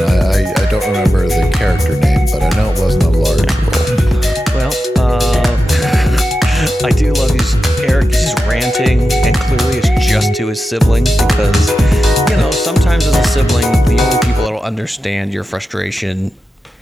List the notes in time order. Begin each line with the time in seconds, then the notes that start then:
0.08 G#1 F#4 B4, kick, mid tom, shaker
0.21 kick, muted conga, shaker
0.32 G#1 D#5, shaker
0.45 G#5, muted conga, shaker
0.57 D#5, kick, clap, shaker
0.70 B4, muted conga, shaker
0.81 B4 F#5, shaker
0.94 F#4 F#5, shaker
1.06 G#1 G#4, kick, mid tom, muted conga, shaker
1.19 B4, shaker
1.30 G#4 F#5, muted conga, shaker
1.42 high conga, low conga, shaker
1.54 F#5, kick, clap, shaker
1.67 mid tom, shaker
1.79 D#2 B4, low conga, shaker
1.91 muted conga, high conga, shaker
2.03 F#4 F#5, kick, shaker
2.16 kick, muted conga, shaker
2.27 shaker
2.40 F#1 F#5 G#5, muted conga, shaker
2.52 D#5 F#5, kick, clap, mid tom, shaker
2.65 B4, muted conga, shaker
2.76 B4, shaker
2.89 F#4, high conga, shaker
3.01 G#1 G#4, kick, closed hi-hat, mid tom, muted conga, shaker
3.13 B4, shaker
3.25 G#4, open hi-hat, muted conga, shaker
3.38 closed hi-hat, high conga, low conga, shaker
3.49 kick, clap, closed hi-hat, shaker
3.63 mid tom, shaker
3.74 D#2 B4, clap, open hi-hat, low conga, shaker
3.87 B4, closed hi-hat, muted conga, high conga, shaker
3.98 G#1 F#4 B4, kick, closed hi-hat, mid tom, shaker
4.11 kick, muted conga, shaker
4.23 G#1 D#5, open hi-hat, shaker
4.36 G#5, closed hi-hat, muted conga, shaker
4.47 D#5, kick, clap, closed hi-hat, shaker
4.60 B4, closed hi-hat, muted conga, shaker
4.71 B4, open hi-hat, shaker
4.84 F#4, closed hi-hat, shaker
4.96 G#1 G#4, kick, closed hi-hat, mid tom, muted conga, shaker
5.09 B4, shaker
5.20 G#4, open hi-hat, muted conga, shaker
5.33 D#5, closed hi-hat, high conga, low conga, shaker
5.45 kick, clap, closed hi-hat, muted conga, shaker
5.58 mid tom, shaker
5.69 D#2 B4, open hi-hat, low conga, shaker
5.82 F#5, closed hi-hat, muted conga, high conga, shaker
5.93 F#4, kick, closed hi-hat, shaker
6.06 kick, muted conga, shaker
6.18 F#5, open hi-hat, shaker
6.31 G#5, closed hi-hat, muted conga, shaker
6.42 D#5, kick, clap, mid tom, open hi-hat, shaker
6.55 B4, closed hi-hat, muted conga, shaker
6.66 B4, open hi-hat, shaker
6.80 F#4, closed hi-hat, high conga, shaker
6.91 G#1 G#4, kick, closed hi-hat, mid tom, muted conga, shaker
7.04 B4, shaker
7.15 G#4, open hi-hat, muted conga, shaker
7.28 closed hi-hat, high conga, low conga, shaker
7.39 kick, clap, closed hi-hat, shaker
7.52 mid tom, shaker
7.64 D#2 B4, clap, open hi-hat, low conga, shaker
7.77 B4, closed hi-hat, muted conga, high conga, shaker
7.88 G#1 F#4 B4, kick, closed hi-hat, mid tom, shaker
8.01 kick, muted conga, shaker
8.13 G#1 D#5, open hi-hat, shaker
8.26 G#5, closed hi-hat, muted conga, shaker
8.37 D#5, kick, clap, closed hi-hat, shaker
8.50 B4, closed hi-hat, muted conga, shaker
8.61 B4 F#5, open hi-hat, shaker
8.74 F#4 F#5, closed hi-hat, shaker
8.86 G#1 G#4, kick, closed hi-hat, mid tom, muted conga, shaker
8.99 B4, shaker
9.10 G#4 F#5, open hi-hat, muted conga, shaker
9.23 closed hi-hat, high conga, low conga, shaker
9.35 F#5, kick, clap, closed hi-hat, shaker
9.48 mid tom, high conga, shaker
9.59 D#2 B4, clap, open hi-hat, low conga, shaker
9.72 closed hi-hat, muted conga, high conga, shaker
9.83 F#4 F#5, kick, closed hi-hat, shaker
9.96 kick, muted conga, shaker
10.08 G#2, open hi-hat, shaker
10.21 G#4 F#5, closed hi-hat, muted conga, shaker
10.81 G#1 D#4 F#4 G#4 B4, kick, closed hi-hat, mid tom, muted conga, shaker
10.94 shaker
11.06 D#5, open hi-hat, muted conga
11.19 D#4 F#4 G#4 B4 F#5, closed hi-hat, low conga, shaker
11.29 G#4, kick, clap, closed hi-hat, muted conga, shaker
11.43 mid tom, shaker
11.54 D#2 D#4, clap, open hi-hat, high conga, low conga
11.67 D#4 F#4 G#4 B4, closed hi-hat, muted conga, shaker
11.79 G#1 B4 D#5, kick, closed hi-hat, mid tom, high conga, shaker
11.92 G#4, kick, muted conga, shaker
12.03 G#1 D#4 F#4 G#4 B4 D#5, open hi-hat
12.16 F#5, closed hi-hat, muted conga, high conga, shaker
12.27 D#5, kick, clap, closed hi-hat, shaker
12.41 D#4 F#4 G#4 B4, muted conga, shaker
12.52 B4, open hi-hat
12.65 closed hi-hat, shaker
12.76 G#1 D#4 F#4 G#4 B4, kick, closed hi-hat, mid tom, muted conga, shaker
12.89 shaker
13.00 D#5, open hi-hat, muted conga
13.13 D#4 F#4 G#4 B4 D#5 F#5, closed hi-hat, low conga, shaker
13.25 G#4, kick, clap, closed hi-hat, shaker
13.38 mid tom, shaker
13.49 D#2 D#4, open hi-hat, high conga, low conga
13.62 D#4 F#4 G#4 B4 F#5, closed hi-hat, muted conga, shaker
13.74 D#5, kick, closed hi-hat, high conga, shaker
13.87 G#4, kick, muted conga, shaker
13.98 D#4 F#4 G#4 B4 F#5, open hi-hat, high conga
14.10 F#5, closed hi-hat, muted conga, shaker
14.22 kick, clap, mid tom, open hi-hat, shaker
14.35 D#4 F#4 G#4 B4, muted conga, shaker